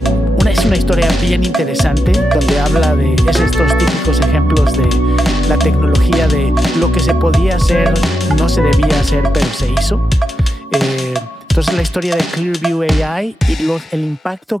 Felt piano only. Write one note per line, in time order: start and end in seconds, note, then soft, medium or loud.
0.00 0.06 F#3 loud
0.00 0.75 B3 loud
0.00 0.93 C#4 medium
0.00 0.41 F#4 medium
0.00 0.23 B4 medium
0.06 0.22 F#3 loud
0.23 0.40 B4 medium
0.41 0.56 F#4 medium
0.58 0.69 F#3 medium
0.75 0.91 B3 medium
0.93 1.03 C#4 medium
1.10 1.26 B3 loud
1.27 1.43 B3 medium
1.44 1.61 B3 medium
1.62 1.78 B4 medium
1.79 1.96 B3 medium
1.97 2.13 B4 medium
2.14 2.30 F#3 loud
2.31 2.48 B4 medium
2.49 2.65 F#4 medium
2.66 2.77 F#3 medium
2.83 2.99 B3 medium
3.01 3.12 D4 medium
3.18 3.34 B3 loud
3.35 3.51 B3 medium
3.53 3.69 B3 medium
3.70 3.86 B4 medium
3.87 4.03 F#3 loud
4.05 4.21 B4 medium
4.22 4.38 F#4 medium
4.40 4.50 F#3 medium
4.57 4.73 B3 medium
4.74 4.85 D4 medium
4.92 5.07 B3 loud
5.09 5.25 B3 medium
5.26 5.43 B3 medium
5.43 5.59 B4 medium
5.61 5.77 F#3 loud
5.78 5.95 B4 medium
5.95 6.11 F#4 medium
6.13 6.24 F#3 medium
6.30 6.46 B3 medium
6.47 6.58 D4 medium
6.65 6.81 B3 loud
6.82 6.99 B3 medium
6.99 7.15 F#4 medium
7.17 7.28 A3 medium
7.34 7.51 B3 medium
7.51 7.67 B4 medium
7.69 7.85 F#3 loud
7.86 8.03 B4 medium
8.04 8.19 F#4 medium
8.21 8.32 F#3 medium
8.38 8.54 B3 medium
8.56 8.66 C#4 medium